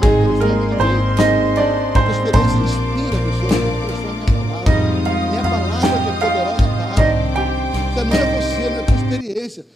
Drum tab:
RD |xxxxxx|xxxxxx|xxxxxx|xxxxxx|
SD |---o--|--oo--|---o--|--oo--|
BD |o----o|o----o|o----o|o----o|